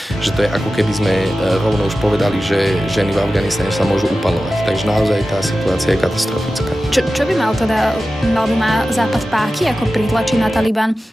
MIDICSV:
0, 0, Header, 1, 6, 480
1, 0, Start_track
1, 0, Tempo, 464037
1, 108, Time_signature, 7, 3, 24, 8
1, 11046, End_track
2, 0, Start_track
2, 0, Title_t, "Electric slide guitar"
2, 0, Program_c, 0, 29
2, 3462, Note_on_c, 0, 69, 85
2, 3831, Note_on_c, 0, 72, 72
2, 3837, Note_off_c, 0, 69, 0
2, 4178, Note_off_c, 0, 72, 0
2, 4182, Note_on_c, 0, 74, 85
2, 4662, Note_off_c, 0, 74, 0
2, 4666, Note_on_c, 0, 76, 82
2, 4903, Note_on_c, 0, 74, 87
2, 4916, Note_off_c, 0, 76, 0
2, 5132, Note_on_c, 0, 76, 88
2, 5155, Note_off_c, 0, 74, 0
2, 5364, Note_off_c, 0, 76, 0
2, 5371, Note_on_c, 0, 74, 80
2, 5604, Note_off_c, 0, 74, 0
2, 5627, Note_on_c, 0, 72, 77
2, 6075, Note_off_c, 0, 72, 0
2, 6113, Note_on_c, 0, 69, 73
2, 6615, Note_off_c, 0, 69, 0
2, 6823, Note_on_c, 0, 69, 86
2, 7162, Note_off_c, 0, 69, 0
2, 7191, Note_on_c, 0, 72, 79
2, 7526, Note_off_c, 0, 72, 0
2, 7528, Note_on_c, 0, 74, 80
2, 8026, Note_off_c, 0, 74, 0
2, 8030, Note_on_c, 0, 76, 82
2, 8268, Note_off_c, 0, 76, 0
2, 8272, Note_on_c, 0, 74, 75
2, 8495, Note_off_c, 0, 74, 0
2, 8509, Note_on_c, 0, 72, 84
2, 8733, Note_off_c, 0, 72, 0
2, 8763, Note_on_c, 0, 74, 80
2, 8998, Note_on_c, 0, 72, 76
2, 9004, Note_off_c, 0, 74, 0
2, 9470, Note_on_c, 0, 74, 74
2, 9489, Note_off_c, 0, 72, 0
2, 9972, Note_off_c, 0, 74, 0
2, 10198, Note_on_c, 0, 69, 81
2, 10553, Note_on_c, 0, 72, 69
2, 10564, Note_off_c, 0, 69, 0
2, 10902, Note_off_c, 0, 72, 0
2, 10906, Note_on_c, 0, 74, 75
2, 11046, Note_off_c, 0, 74, 0
2, 11046, End_track
3, 0, Start_track
3, 0, Title_t, "Distorted electric guitar"
3, 0, Program_c, 1, 30
3, 102, Note_on_c, 1, 45, 60
3, 115, Note_on_c, 1, 52, 64
3, 125, Note_on_c, 1, 57, 73
3, 1057, Note_off_c, 1, 45, 0
3, 1061, Note_on_c, 1, 45, 58
3, 1069, Note_off_c, 1, 52, 0
3, 1073, Note_on_c, 1, 52, 69
3, 1085, Note_off_c, 1, 57, 0
3, 1089, Note_on_c, 1, 57, 65
3, 1774, Note_off_c, 1, 45, 0
3, 1778, Note_on_c, 1, 45, 75
3, 1790, Note_off_c, 1, 52, 0
3, 1794, Note_on_c, 1, 52, 76
3, 1800, Note_off_c, 1, 57, 0
3, 1805, Note_on_c, 1, 57, 79
3, 2729, Note_off_c, 1, 57, 0
3, 2730, Note_off_c, 1, 45, 0
3, 2738, Note_off_c, 1, 52, 0
3, 2742, Note_on_c, 1, 57, 76
3, 2760, Note_on_c, 1, 52, 63
3, 2772, Note_on_c, 1, 45, 58
3, 3452, Note_off_c, 1, 57, 0
3, 3461, Note_off_c, 1, 52, 0
3, 3467, Note_off_c, 1, 45, 0
3, 3483, Note_on_c, 1, 45, 57
3, 3723, Note_on_c, 1, 69, 58
3, 3951, Note_on_c, 1, 64, 55
3, 4198, Note_on_c, 1, 60, 59
3, 4437, Note_on_c, 1, 57, 62
3, 4665, Note_off_c, 1, 60, 0
3, 4669, Note_on_c, 1, 60, 53
3, 4677, Note_off_c, 1, 45, 0
3, 4903, Note_off_c, 1, 64, 0
3, 4915, Note_on_c, 1, 64, 53
3, 5148, Note_on_c, 1, 45, 56
3, 5388, Note_off_c, 1, 69, 0
3, 5392, Note_on_c, 1, 69, 61
3, 5625, Note_off_c, 1, 64, 0
3, 5637, Note_on_c, 1, 64, 57
3, 5873, Note_off_c, 1, 60, 0
3, 5877, Note_on_c, 1, 60, 58
3, 6111, Note_off_c, 1, 57, 0
3, 6116, Note_on_c, 1, 57, 61
3, 6350, Note_off_c, 1, 45, 0
3, 6353, Note_off_c, 1, 60, 0
3, 6357, Note_on_c, 1, 60, 58
3, 6581, Note_off_c, 1, 64, 0
3, 6593, Note_on_c, 1, 64, 52
3, 6827, Note_on_c, 1, 50, 65
3, 6832, Note_off_c, 1, 64, 0
3, 6858, Note_off_c, 1, 60, 0
3, 7069, Note_off_c, 1, 69, 0
3, 7073, Note_on_c, 1, 69, 66
3, 7311, Note_on_c, 1, 66, 57
3, 7546, Note_on_c, 1, 60, 62
3, 7786, Note_off_c, 1, 57, 0
3, 7790, Note_on_c, 1, 57, 60
3, 8029, Note_off_c, 1, 50, 0
3, 8029, Note_off_c, 1, 60, 0
3, 8033, Note_on_c, 1, 60, 55
3, 8262, Note_off_c, 1, 66, 0
3, 8275, Note_on_c, 1, 66, 55
3, 8507, Note_on_c, 1, 50, 61
3, 8739, Note_off_c, 1, 69, 0
3, 8743, Note_on_c, 1, 69, 60
3, 8977, Note_off_c, 1, 66, 0
3, 8989, Note_on_c, 1, 66, 60
3, 9224, Note_off_c, 1, 60, 0
3, 9228, Note_on_c, 1, 60, 59
3, 9475, Note_off_c, 1, 57, 0
3, 9480, Note_on_c, 1, 57, 59
3, 9708, Note_off_c, 1, 50, 0
3, 9717, Note_off_c, 1, 60, 0
3, 9721, Note_on_c, 1, 60, 55
3, 9943, Note_off_c, 1, 66, 0
3, 9955, Note_on_c, 1, 66, 55
3, 10192, Note_off_c, 1, 66, 0
3, 10202, Note_on_c, 1, 45, 59
3, 10435, Note_off_c, 1, 69, 0
3, 10439, Note_on_c, 1, 69, 59
3, 10682, Note_on_c, 1, 64, 60
3, 10914, Note_off_c, 1, 60, 0
3, 10918, Note_on_c, 1, 60, 60
3, 11046, Note_off_c, 1, 45, 0
3, 11046, Note_off_c, 1, 57, 0
3, 11046, Note_off_c, 1, 60, 0
3, 11046, Note_off_c, 1, 64, 0
3, 11046, Note_off_c, 1, 69, 0
3, 11046, End_track
4, 0, Start_track
4, 0, Title_t, "Transistor combo organ"
4, 0, Program_c, 2, 18
4, 123, Note_on_c, 2, 52, 51
4, 130, Note_on_c, 2, 69, 50
4, 132, Note_on_c, 2, 76, 61
4, 139, Note_on_c, 2, 60, 45
4, 3445, Note_off_c, 2, 52, 0
4, 3449, Note_off_c, 2, 69, 0
4, 3450, Note_off_c, 2, 76, 0
4, 3453, Note_off_c, 2, 60, 0
4, 3491, Note_on_c, 2, 69, 50
4, 3493, Note_on_c, 2, 52, 59
4, 3498, Note_on_c, 2, 72, 62
4, 3499, Note_on_c, 2, 60, 52
4, 6810, Note_off_c, 2, 52, 0
4, 6813, Note_off_c, 2, 60, 0
4, 6844, Note_on_c, 2, 54, 60
4, 6845, Note_on_c, 2, 62, 53
4, 10159, Note_off_c, 2, 69, 0
4, 10162, Note_off_c, 2, 54, 0
4, 10163, Note_off_c, 2, 62, 0
4, 10190, Note_on_c, 2, 52, 53
4, 10191, Note_on_c, 2, 69, 54
4, 10193, Note_on_c, 2, 60, 53
4, 11046, Note_off_c, 2, 52, 0
4, 11046, Note_off_c, 2, 60, 0
4, 11046, Note_off_c, 2, 69, 0
4, 11046, Note_off_c, 2, 72, 0
4, 11046, End_track
5, 0, Start_track
5, 0, Title_t, "Picked electric bass"
5, 0, Program_c, 3, 34
5, 113, Note_on_c, 3, 33, 72
5, 287, Note_off_c, 3, 33, 0
5, 350, Note_on_c, 3, 33, 62
5, 525, Note_off_c, 3, 33, 0
5, 588, Note_on_c, 3, 28, 62
5, 764, Note_off_c, 3, 28, 0
5, 831, Note_on_c, 3, 33, 72
5, 1006, Note_off_c, 3, 33, 0
5, 1069, Note_on_c, 3, 33, 70
5, 1246, Note_off_c, 3, 33, 0
5, 1292, Note_on_c, 3, 33, 63
5, 1475, Note_off_c, 3, 33, 0
5, 1541, Note_on_c, 3, 33, 72
5, 1720, Note_off_c, 3, 33, 0
5, 1789, Note_on_c, 3, 33, 70
5, 1966, Note_off_c, 3, 33, 0
5, 2030, Note_on_c, 3, 33, 69
5, 2206, Note_off_c, 3, 33, 0
5, 2258, Note_on_c, 3, 33, 68
5, 2439, Note_off_c, 3, 33, 0
5, 2501, Note_on_c, 3, 40, 72
5, 2681, Note_off_c, 3, 40, 0
5, 2742, Note_on_c, 3, 33, 70
5, 2922, Note_off_c, 3, 33, 0
5, 2991, Note_on_c, 3, 33, 69
5, 3167, Note_off_c, 3, 33, 0
5, 3236, Note_on_c, 3, 33, 66
5, 3410, Note_off_c, 3, 33, 0
5, 3469, Note_on_c, 3, 33, 76
5, 3629, Note_off_c, 3, 33, 0
5, 3707, Note_on_c, 3, 33, 60
5, 3868, Note_off_c, 3, 33, 0
5, 3950, Note_on_c, 3, 33, 69
5, 4110, Note_off_c, 3, 33, 0
5, 4181, Note_on_c, 3, 40, 69
5, 4344, Note_off_c, 3, 40, 0
5, 4429, Note_on_c, 3, 33, 66
5, 4589, Note_off_c, 3, 33, 0
5, 4663, Note_on_c, 3, 33, 65
5, 4825, Note_off_c, 3, 33, 0
5, 4903, Note_on_c, 3, 33, 67
5, 5225, Note_off_c, 3, 33, 0
5, 5384, Note_on_c, 3, 33, 67
5, 5546, Note_off_c, 3, 33, 0
5, 5613, Note_on_c, 3, 33, 66
5, 5779, Note_off_c, 3, 33, 0
5, 5860, Note_on_c, 3, 38, 67
5, 6183, Note_off_c, 3, 38, 0
5, 6344, Note_on_c, 3, 45, 69
5, 6506, Note_off_c, 3, 45, 0
5, 6587, Note_on_c, 3, 28, 69
5, 6748, Note_off_c, 3, 28, 0
5, 6830, Note_on_c, 3, 38, 84
5, 6990, Note_off_c, 3, 38, 0
5, 7071, Note_on_c, 3, 38, 73
5, 7231, Note_off_c, 3, 38, 0
5, 7310, Note_on_c, 3, 38, 74
5, 7470, Note_off_c, 3, 38, 0
5, 7541, Note_on_c, 3, 45, 69
5, 7704, Note_off_c, 3, 45, 0
5, 7795, Note_on_c, 3, 38, 73
5, 7953, Note_off_c, 3, 38, 0
5, 8022, Note_on_c, 3, 38, 69
5, 8185, Note_off_c, 3, 38, 0
5, 8271, Note_on_c, 3, 38, 70
5, 8590, Note_off_c, 3, 38, 0
5, 8748, Note_on_c, 3, 38, 65
5, 8908, Note_off_c, 3, 38, 0
5, 8989, Note_on_c, 3, 38, 74
5, 9149, Note_off_c, 3, 38, 0
5, 9216, Note_on_c, 3, 43, 67
5, 9540, Note_off_c, 3, 43, 0
5, 9710, Note_on_c, 3, 50, 66
5, 9869, Note_off_c, 3, 50, 0
5, 9941, Note_on_c, 3, 33, 64
5, 10103, Note_off_c, 3, 33, 0
5, 10190, Note_on_c, 3, 33, 80
5, 10350, Note_off_c, 3, 33, 0
5, 10431, Note_on_c, 3, 33, 71
5, 10590, Note_off_c, 3, 33, 0
5, 10675, Note_on_c, 3, 33, 72
5, 10832, Note_off_c, 3, 33, 0
5, 10906, Note_on_c, 3, 40, 72
5, 11046, Note_off_c, 3, 40, 0
5, 11046, End_track
6, 0, Start_track
6, 0, Title_t, "Drums"
6, 111, Note_on_c, 9, 42, 61
6, 112, Note_on_c, 9, 36, 81
6, 214, Note_off_c, 9, 42, 0
6, 216, Note_off_c, 9, 36, 0
6, 350, Note_on_c, 9, 36, 57
6, 351, Note_on_c, 9, 42, 46
6, 454, Note_off_c, 9, 36, 0
6, 455, Note_off_c, 9, 42, 0
6, 584, Note_on_c, 9, 42, 65
6, 590, Note_on_c, 9, 38, 86
6, 687, Note_off_c, 9, 42, 0
6, 693, Note_off_c, 9, 38, 0
6, 828, Note_on_c, 9, 42, 50
6, 932, Note_off_c, 9, 42, 0
6, 1067, Note_on_c, 9, 42, 67
6, 1171, Note_off_c, 9, 42, 0
6, 1302, Note_on_c, 9, 42, 45
6, 1405, Note_off_c, 9, 42, 0
6, 1549, Note_on_c, 9, 42, 53
6, 1652, Note_off_c, 9, 42, 0
6, 1778, Note_on_c, 9, 42, 65
6, 1786, Note_on_c, 9, 36, 84
6, 1882, Note_off_c, 9, 42, 0
6, 1890, Note_off_c, 9, 36, 0
6, 2026, Note_on_c, 9, 42, 48
6, 2027, Note_on_c, 9, 36, 56
6, 2129, Note_off_c, 9, 42, 0
6, 2130, Note_off_c, 9, 36, 0
6, 2270, Note_on_c, 9, 42, 68
6, 2276, Note_on_c, 9, 38, 91
6, 2373, Note_off_c, 9, 42, 0
6, 2379, Note_off_c, 9, 38, 0
6, 2503, Note_on_c, 9, 42, 48
6, 2606, Note_off_c, 9, 42, 0
6, 2749, Note_on_c, 9, 42, 61
6, 2853, Note_off_c, 9, 42, 0
6, 2987, Note_on_c, 9, 42, 47
6, 3090, Note_off_c, 9, 42, 0
6, 3226, Note_on_c, 9, 42, 47
6, 3329, Note_off_c, 9, 42, 0
6, 3466, Note_on_c, 9, 49, 67
6, 3469, Note_on_c, 9, 36, 86
6, 3569, Note_off_c, 9, 49, 0
6, 3573, Note_off_c, 9, 36, 0
6, 3713, Note_on_c, 9, 36, 65
6, 3714, Note_on_c, 9, 42, 48
6, 3817, Note_off_c, 9, 36, 0
6, 3817, Note_off_c, 9, 42, 0
6, 3958, Note_on_c, 9, 42, 67
6, 3964, Note_on_c, 9, 38, 88
6, 4062, Note_off_c, 9, 42, 0
6, 4068, Note_off_c, 9, 38, 0
6, 4192, Note_on_c, 9, 42, 57
6, 4295, Note_off_c, 9, 42, 0
6, 4430, Note_on_c, 9, 42, 70
6, 4433, Note_on_c, 9, 36, 88
6, 4533, Note_off_c, 9, 42, 0
6, 4536, Note_off_c, 9, 36, 0
6, 4674, Note_on_c, 9, 42, 49
6, 4680, Note_on_c, 9, 38, 25
6, 4777, Note_off_c, 9, 42, 0
6, 4784, Note_off_c, 9, 38, 0
6, 4911, Note_on_c, 9, 42, 50
6, 5015, Note_off_c, 9, 42, 0
6, 5144, Note_on_c, 9, 42, 64
6, 5153, Note_on_c, 9, 36, 82
6, 5248, Note_off_c, 9, 42, 0
6, 5257, Note_off_c, 9, 36, 0
6, 5383, Note_on_c, 9, 42, 52
6, 5391, Note_on_c, 9, 36, 62
6, 5487, Note_off_c, 9, 42, 0
6, 5494, Note_off_c, 9, 36, 0
6, 5629, Note_on_c, 9, 42, 64
6, 5635, Note_on_c, 9, 38, 88
6, 5732, Note_off_c, 9, 42, 0
6, 5738, Note_off_c, 9, 38, 0
6, 5868, Note_on_c, 9, 42, 54
6, 5972, Note_off_c, 9, 42, 0
6, 6108, Note_on_c, 9, 42, 66
6, 6114, Note_on_c, 9, 36, 84
6, 6211, Note_off_c, 9, 42, 0
6, 6217, Note_off_c, 9, 36, 0
6, 6352, Note_on_c, 9, 42, 48
6, 6456, Note_off_c, 9, 42, 0
6, 6598, Note_on_c, 9, 42, 47
6, 6702, Note_off_c, 9, 42, 0
6, 6829, Note_on_c, 9, 42, 63
6, 6833, Note_on_c, 9, 36, 87
6, 6932, Note_off_c, 9, 42, 0
6, 6936, Note_off_c, 9, 36, 0
6, 7072, Note_on_c, 9, 42, 48
6, 7074, Note_on_c, 9, 36, 62
6, 7176, Note_off_c, 9, 42, 0
6, 7177, Note_off_c, 9, 36, 0
6, 7312, Note_on_c, 9, 42, 60
6, 7318, Note_on_c, 9, 38, 88
6, 7416, Note_off_c, 9, 42, 0
6, 7422, Note_off_c, 9, 38, 0
6, 7558, Note_on_c, 9, 42, 54
6, 7662, Note_off_c, 9, 42, 0
6, 7794, Note_on_c, 9, 36, 82
6, 7796, Note_on_c, 9, 42, 66
6, 7898, Note_off_c, 9, 36, 0
6, 7900, Note_off_c, 9, 42, 0
6, 8037, Note_on_c, 9, 42, 46
6, 8141, Note_off_c, 9, 42, 0
6, 8274, Note_on_c, 9, 42, 53
6, 8377, Note_off_c, 9, 42, 0
6, 8509, Note_on_c, 9, 42, 66
6, 8511, Note_on_c, 9, 36, 84
6, 8613, Note_off_c, 9, 42, 0
6, 8614, Note_off_c, 9, 36, 0
6, 8749, Note_on_c, 9, 42, 51
6, 8852, Note_off_c, 9, 42, 0
6, 8981, Note_on_c, 9, 42, 74
6, 8988, Note_on_c, 9, 38, 82
6, 9085, Note_off_c, 9, 42, 0
6, 9091, Note_off_c, 9, 38, 0
6, 9223, Note_on_c, 9, 42, 50
6, 9326, Note_off_c, 9, 42, 0
6, 9456, Note_on_c, 9, 42, 73
6, 9463, Note_on_c, 9, 38, 27
6, 9469, Note_on_c, 9, 36, 91
6, 9560, Note_off_c, 9, 42, 0
6, 9566, Note_off_c, 9, 38, 0
6, 9572, Note_off_c, 9, 36, 0
6, 9702, Note_on_c, 9, 42, 52
6, 9805, Note_off_c, 9, 42, 0
6, 9944, Note_on_c, 9, 42, 53
6, 10047, Note_off_c, 9, 42, 0
6, 10194, Note_on_c, 9, 36, 89
6, 10194, Note_on_c, 9, 42, 66
6, 10298, Note_off_c, 9, 36, 0
6, 10298, Note_off_c, 9, 42, 0
6, 10434, Note_on_c, 9, 36, 60
6, 10435, Note_on_c, 9, 42, 49
6, 10537, Note_off_c, 9, 36, 0
6, 10539, Note_off_c, 9, 42, 0
6, 10672, Note_on_c, 9, 42, 65
6, 10679, Note_on_c, 9, 38, 89
6, 10776, Note_off_c, 9, 42, 0
6, 10782, Note_off_c, 9, 38, 0
6, 10910, Note_on_c, 9, 42, 51
6, 11014, Note_off_c, 9, 42, 0
6, 11046, End_track
0, 0, End_of_file